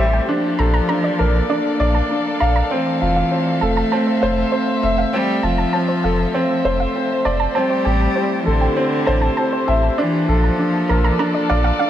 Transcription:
Already playing: G3 A3 C4 E4 G4 A4 C5
0.00 A1 E5
0.13 G5
0.27 F3 A#3 D4
0.38 F5
0.45 A4 D5
0.59 A#1 A4 A#5
0.74 A#5
0.89 D4 A#5
1.04 D5
1.19 A#1 A#4 A5
1.50 D4 D5
1.80 A#1 D5
1.95 A5
2.11 D4
2.40 A#1 F5 A#5
2.56 A#5
2.70 E3 A3 C4 C5
3.01 F1 F4
3.16 F5
3.32 C4
3.38 E5
3.61 F1 A3 A4 A5
3.77 A5
3.92 C4 A5
4.07 C5
4.22 F1 C5 F5
4.52 C4 C5
4.83 F1 E5
4.98 F5
5.13 G3 C4
5.30 C5
5.43 F1 F3 F4 A5
5.58 A5
5.73 C4 A5
5.88 C5
6.04 F1 A4 F5
6.34 C4 C5
6.65 F1 C5
6.80 F5
6.95 C4
7.25 F1 D5 A5
7.40 A5
7.55 G3 A3 C4 A5
7.70 C5
7.85 A1 G4 G5
7.91 E4
8.13 C4 G4 C5
8.46 A1 D3 A4
8.61 G5
8.77 C4
9.07 A1 C5 A5
9.22 A5
9.37 C4 A5
9.53 C5
9.68 A1 E5 G5
9.98 E3 A#3 D4 D5
10.03 F4
10.22 A4
10.28 A#1 F3 A4
10.44 A5
10.59 D4
10.89 A#1 A#4 A#5
11.04 D5 A#5
11.19 D4 A#5
11.34 D5
11.49 A#1 D5 F5
11.64 F5
11.79 D4 F5

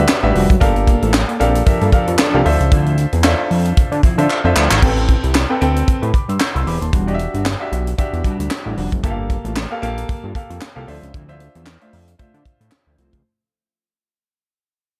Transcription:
Already playing: D4 F#4 G4 B4 E5
0.08 snare, clap
0.23 A1 G3 D4 F#4 G4 B4 E5
0.34 F1 G3 D4 F#4, open hi-hat
0.49 F#1, muted clean electric guitar stroke, kick, closed hi-hat
0.60 G1 A#3 D4 F4 G4 A4 A#4 F5, kick, closed hi-hat
0.76 muted clean electric guitar stroke, closed hi-hat
0.87 A#3 A4 D5, muted clean electric guitar stroke, kick, closed hi-hat
1.02 A1 A#3 E4 F4 A4 C5 E5, closed hi-hat
1.13 muted clean electric guitar stroke, snare, clap
1.28 A#3 A4 D5, muted clean electric guitar stroke, closed hi-hat
1.40 A#1 C4 D4 G4 A4 A#4 C5 F5, closed hi-hat
1.55 muted clean electric guitar stroke, closed hi-hat
1.66 G2 F3 D4 G4 A4 A#4 E5, muted clean electric guitar stroke, kick, closed hi-hat
1.81 G2 A#3 F4 A4, closed hi-hat
1.92 F3 D4 G4 A4 A#4 F5, muted clean electric guitar stroke, kick, closed hi-hat
2.07 F2, muted clean electric guitar stroke, closed hi-hat
2.18 F3 D4 A4, muted clean electric guitar stroke, snare, clap
2.33 C2 A#3 D4 F4 G4 A4 A#4 F5
2.45 D2 F3 C4 D4 E4 F4 A4 C5 E5, open hi-hat
2.60 C#2, muted clean electric guitar stroke, closed hi-hat
2.71 D2 F3 C4 E4, kick, closed hi-hat
2.86 closed hi-hat
2.98 muted clean electric guitar stroke, closed hi-hat
3.13 E2 F3 C4 E4, closed hi-hat
3.24 D4 F4 A4 C5 E5, muted clean electric guitar stroke, snare, clap
3.39 muted clean electric guitar stroke
3.51 F2, open hi-hat
3.65 muted clean electric guitar stroke, closed hi-hat
3.77 kick, closed hi-hat
3.92 D3, muted clean electric guitar stroke, closed hi-hat
4.03 F3 C4 E4, kick, closed hi-hat
4.18 D3 D4 F4 A4 C5 E5, muted clean electric guitar stroke, closed hi-hat
4.30 muted clean electric guitar stroke, clap
4.44 F2 F3 C4 D4 E4 F4 A4 C5 E5
4.55 D2 F3 C4 E4, clap
4.70 G#1, muted clean electric guitar stroke, clap
4.82 C4 G4 A4 B4 G5, kick, crash
4.97 muted clean electric guitar stroke, closed hi-hat
5.08 muted clean electric guitar stroke, kick, closed hi-hat
5.23 C2 C4 G4 B4, closed hi-hat
5.35 muted clean electric guitar stroke, snare, clap
5.49 C4 A4 B4 G5, muted clean electric guitar stroke
5.61 D2 C4 A4 B4 G5, closed hi-hat
5.76 muted clean electric guitar stroke, closed hi-hat
5.87 A2, muted clean electric guitar stroke, kick, closed hi-hat
6.01 A2 C4 G4 B4, closed hi-hat
6.13 B5 D6, muted clean electric guitar stroke, kick, closed hi-hat
6.28 G2 C6 E6, muted clean electric guitar stroke, closed hi-hat
6.40 E6 G6, muted clean electric guitar stroke, snare, clap
6.54 C2 C4 G4 B4 C6 E6, closed hi-hat
6.66 E1 C4 G4 B4 B5 D6, open hi-hat
6.81 D#1 A5 C6, muted clean electric guitar stroke, closed hi-hat
6.92 E1 G3 D4 F#4, kick, closed hi-hat
7.07 D4 F#4 G4 D#5, closed hi-hat
7.14 E5
7.19 muted clean electric guitar stroke, closed hi-hat
7.33 G1 G3 D4 F#4, closed hi-hat
7.45 muted clean electric guitar stroke, snare, clap
7.60 D4 F#4 G4 E5, muted clean electric guitar stroke
7.72 B1, closed hi-hat
7.86 muted clean electric guitar stroke, closed hi-hat
7.98 E2 D4 F#4 G4 E5, muted clean electric guitar stroke, kick, closed hi-hat
8.13 E2, muted clean electric guitar stroke, closed hi-hat
8.24 G3 D4 F#4, kick, closed hi-hat
8.39 D2, muted clean electric guitar stroke, closed hi-hat
8.51 snare, clap
8.65 A1 G3 D4 F#4
8.77 F1 G3 D4 F#4, open hi-hat
8.92 F#1, muted clean electric guitar stroke, kick, closed hi-hat
9.03 G1 A#3 F4 G4 A4 E5, kick, closed hi-hat
9.10 F5
9.18 muted clean electric guitar stroke
9.30 kick, closed hi-hat
9.44 A1 A#3 F4 A4, closed hi-hat
9.56 muted clean electric guitar stroke, snare, clap
9.70 A#3 G4 A4 F5, muted clean electric guitar stroke
9.82 A#1 A#3 G4 A4 F5, closed hi-hat
9.97 muted clean electric guitar stroke, closed hi-hat
10.09 G2, muted clean electric guitar stroke, kick, closed hi-hat
10.23 G2 A#3 F4 A4
10.35 A#3 G4 A4 F5, muted clean electric guitar stroke, kick, closed hi-hat
10.50 F2, closed hi-hat
10.61 muted clean electric guitar stroke, snare, clap
10.75 C2 A#3 F4 G4 A4 F5
10.87 D2 F3 C4 D4 E4 F4 C5 E5, open hi-hat
11.02 C#2, muted clean electric guitar stroke, closed hi-hat
11.14 D2 F3 C4 E4, kick, closed hi-hat
11.28 D4 F4 C5 E5, closed hi-hat
11.40 muted clean electric guitar stroke, closed hi-hat
11.55 E2 F3 C4 E4, closed hi-hat
11.66 snare, clap
11.81 A3 D4 F4 C5 E5, muted clean electric guitar stroke, closed hi-hat
11.93 F2, open hi-hat
12.08 muted clean electric guitar stroke, closed hi-hat
12.19 D3 A3 D4 F4 C5 E5, muted clean electric guitar stroke, kick, closed hi-hat
12.34 D3, muted clean electric guitar stroke, closed hi-hat
12.45 kick, closed hi-hat
12.61 A2, closed hi-hat
12.71 snare, clap
12.86 D2 F3 C4 E4
12.98 C2 F3 A3 C4 E4 F4 C5, closed hi-hat
13.13 C#2, muted clean electric guitar stroke, kick, closed hi-hat

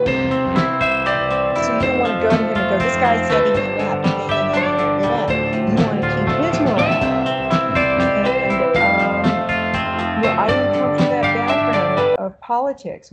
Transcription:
Already playing: D2 A2
0.06 C2 C3 E3 C4 G4 C5, kick, crash
0.31 C4, closed hi-hat
0.43 C2
0.56 E4, snare, closed hi-hat
0.81 C2 C5 E5, kick, closed hi-hat
1.06 G4 D5, closed hi-hat
1.18 C2
1.30 C4, closed hi-hat
1.55 E1 E4, closed hi-hat
1.80 F1 F2 F3 A4 C5, kick, closed hi-hat
2.05 F3, closed hi-hat
2.18 F1
2.30 A3, snare, closed hi-hat
2.55 F1 F4, kick, closed hi-hat
2.80 C4, kick, closed hi-hat
2.92 F1
3.05 F3, closed hi-hat
3.29 D2 A3 B4, closed hi-hat
3.54 G1 G2 G3 D4 C5 D5, kick, closed hi-hat
3.79 D3, closed hi-hat
3.92 G1
4.04 G3, snare, closed hi-hat
4.29 G1 G4 E5, kick, closed hi-hat
4.54 D4 D5, closed hi-hat
4.65 G1
4.79 D3, closed hi-hat
5.03 D#1 G3, closed hi-hat
5.27 D1 D2 F3 D4 C5, kick, closed hi-hat
5.53 A2, closed hi-hat
5.65 D1
5.77 D3, snare, closed hi-hat
6.02 D1 F4, kick, closed hi-hat
6.27 A3, kick, snare
6.39 D1
6.52 A2, snare
6.65 snare
6.76 D1 D3 E5, snare
6.90 snare
7.01 C2 C3 E3 C4 G4 C5, kick, closed hi-hat, crash
7.26 C4, closed hi-hat
7.38 C2
7.50 E4, snare, closed hi-hat
7.75 C2 C5 D5, kick, closed hi-hat
8.00 G4, closed hi-hat
8.13 C2
8.24 C4 C5, closed hi-hat
8.50 C2 E4, closed hi-hat
8.64 B4
8.73 F1 F2 F3 C4 A4 F5, kick, closed hi-hat
8.99 F3, snare, closed hi-hat
9.11 F1
9.24 A3, snare, closed hi-hat
9.49 F1 F4, kick, closed hi-hat
9.74 C4, kick, closed hi-hat
9.85 F1
9.99 F3, closed hi-hat
10.23 F#1 A3 C5, snare, closed hi-hat
10.47 G1 G2 G3 D4 D5, kick, closed hi-hat
10.73 D3, snare, closed hi-hat
10.84 G1
10.98 G3, snare, closed hi-hat
11.23 G1 G4 F5, kick, closed hi-hat
11.47 D4 E5, closed hi-hat
11.60 G1
11.73 D3 D5, snare, closed hi-hat
11.97 G1 G3 B4, closed hi-hat

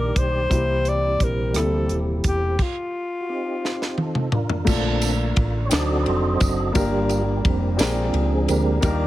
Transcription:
Already playing: A#1 D#3 G3 A#3 D4 D#4 G4 A#4 D5
0.16 B1 C5, kick, closed hi-hat
0.49 C2 C3 E3 G3 A#3 C4 E4 G4, kick, closed hi-hat
0.85 D5, closed hi-hat
1.20 A#1 A#4, kick, closed hi-hat
1.53 D2 G3 A#3 C4 E4 A4, cross-stick, closed hi-hat
1.57 A4
1.89 D#1, closed hi-hat
2.24 E1 G4, kick, closed hi-hat
2.59 kick, crash
2.63 F4
3.21 F#4
3.29 C4 D#4 G4
3.65 snare
3.82 snare
3.97 A4, high tom
4.15 mid tom
4.32 D4 F4 A#4, mid tom
4.49 floor tom
4.65 A#1 D3 A3 A#3 D4 F4 A4, kick, crash, tambourine
4.69 C4 D4 A4
5.02 ride, tambourine
5.36 A1, kick, ride
5.65 C#5
5.69 D2 D3 F#3 C4 D4 D#4 F#4 A4 D5 D#5, snare, ride, tambourine
5.99 B4
6.06 F1 C5, ride
6.40 F#1 A4, kick, ride, tambourine
6.73 G1 G2 G3 A#3 D4 F4 G4 A#4, kick, ride, tambourine
6.77 D4 F4
7.09 ride, tambourine
7.45 F1 C4 D4 G4, kick, ride
7.77 A#1 A#2 F3 G#3 C4 D4 G4 G#4 A#4, ride, tambourine
7.81 snare
8.14 C#2 G#4, ride
8.48 D2 A#3 G4 A#4, ride, tambourine
8.81 D#2 G3 A#3 D4 D#4 F4 G4 A#4 D5, kick, ride, tambourine

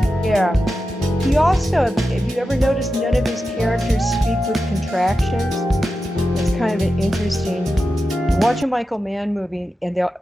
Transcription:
0.02 F#1 F#3 E4 G#4 A4 E5, kick, closed hi-hat
0.07 B4
0.23 closed hi-hat
0.35 F#3 E4 G#4 A4 B4, closed hi-hat
0.55 G#1, kick, closed hi-hat
0.67 snare
0.88 muted fingered electric bass stroke, closed hi-hat
1.00 F#1 F#3 E4 G#4 A4 B4, closed hi-hat
1.20 snare, closed hi-hat
1.32 F#1, kick, closed hi-hat
1.52 kick, snare, closed hi-hat
1.64 F#1, closed hi-hat
1.87 closed hi-hat
1.97 B1, snare
2.18 closed hi-hat
2.29 closed hi-hat
2.50 A1, closed hi-hat
2.60 A#1 A#3 G#4 C5 C#5 D#5, kick, closed hi-hat, shaker
2.81 closed hi-hat, shaker
2.92 A#3 G#4 C5 C#5 D#5, closed hi-hat, shaker
3.13 C2, kick, closed hi-hat, shaker
3.26 finger snap, snare, shaker
3.45 muted fingered electric bass stroke, closed hi-hat, shaker
3.57 A#1 A#3 G#4 C5 C#5 D#5 F5, closed hi-hat
3.78 snare, closed hi-hat, shaker
3.89 A#1 G#5, kick, closed hi-hat, shaker
4.10 snare, closed hi-hat, shaker
4.21 A#1 F5, kick, closed hi-hat
4.43 closed hi-hat, shaker
4.55 D#2, finger snap, snare, shaker
4.75 closed hi-hat, shaker
4.87 F5, open hi-hat
5.07 E1, closed hi-hat, shaker
5.18 F1 F3 D#4 G4 G#4 A#4 G5, kick, closed hi-hat, shaker
5.39 closed hi-hat, shaker
5.51 F3 D#4 G4 G#4 C5, closed hi-hat, shaker
5.70 G1, kick, closed hi-hat, shaker
5.83 finger snap, snare, shaker
6.02 muted fingered electric bass stroke, closed hi-hat, shaker
6.15 F1 F3 D#4 G4 G#4 C5, closed hi-hat
6.36 snare, closed hi-hat, shaker
6.47 kick, closed hi-hat, shaker
6.68 closed hi-hat, shaker
6.79 F1, closed hi-hat
7.01 closed hi-hat, shaker
7.13 F1 G4 D#5, finger snap, snare, shaker
7.34 A#4 G5, closed hi-hat, shaker
7.45 G#4 F5, closed hi-hat
7.66 D2 G4 D#5, closed hi-hat, shaker
7.76 D#2 D#3 C#4 F4 F#4 G#4, kick, closed hi-hat, shaker
7.97 closed hi-hat, shaker
8.08 D#3 C#4 F4 F#4 A#4 F5, closed hi-hat, shaker
8.29 F2, kick, closed hi-hat, shaker
8.42 finger snap, snare, shaker

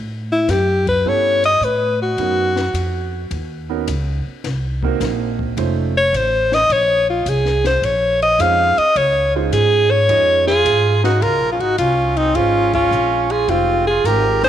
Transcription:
Already playing: A2
0.32 E4
0.48 F#2 G4, snare, hi-hat pedal, ride
0.87 B4, kick, ride
1.05 G2 B3 C#4 E4 G4 A4 C#5
1.44 D#5, ride
1.61 A2 B4, hi-hat pedal
2.02 F#4
2.17 F#2 B3 C#4 D#4 F#4 A#4, ride
2.57 snare
2.73 F2, hi-hat pedal, ride
3.31 D#2, ride
3.69 B3 C#4 D#4 F#4 A#4
3.87 C#2, hi-hat pedal, ride
4.26 muted upright bass stroke
4.44 C2, snare, ride
4.83 A#3 C4 D#4 F#4 A#4, kick
5.00 A#1, snare, hi-hat pedal, ride
5.39 kick
5.57 F1 A3 C#4 D#4 F4 C5, ride
5.97 C#5
6.13 A1 C5, hi-hat pedal, ride
6.52 D#5, snare
6.69 A#1 C#5, ride
7.10 F4
7.26 C2 G#4, hi-hat pedal, ride
7.46 snare
7.64 C5, snare, ride
7.82 A#1 C#5, ride
8.22 D#5, ride
8.39 F2 G#3 C#4 D#4 F4 C5 F5, hi-hat pedal, ride
8.78 D#5, muted upright bass stroke, ride
8.96 C#2 C#5, ride
9.36 G#3 C#4 D#4 F4 C5
9.52 G#2 G#4, hi-hat pedal, ride
9.91 C#5
10.09 F2 G#3 C#4 D#4 F4 D#5, ride
10.47 F4 G#4, snare
10.65 G#2, hi-hat pedal, ride
11.03 D#4 F#4, snare
11.21 C#2 F4 A#4, ride
11.41 A#1
11.52 C#4 F4
11.59 G#1 D#4 F#4, ride
11.78 C2 C#4 F4, hi-hat pedal, ride
12.17 C4 D#4, ride
12.34 G#1 G#3 C#4 D#4 F4 C5, ride
12.74 C#4 F4, kick, ride
12.91 A#1, hi-hat pedal
13.30 F4 G#4, ride
13.48 F1 G#3 C4 D#4 F4 G4 C5, ride
13.87 F4 G#4
14.04 G#1 G#3 D#4 F4 G4 A#4 C5, hi-hat pedal, ride
14.43 G#4 C5, snare, ride

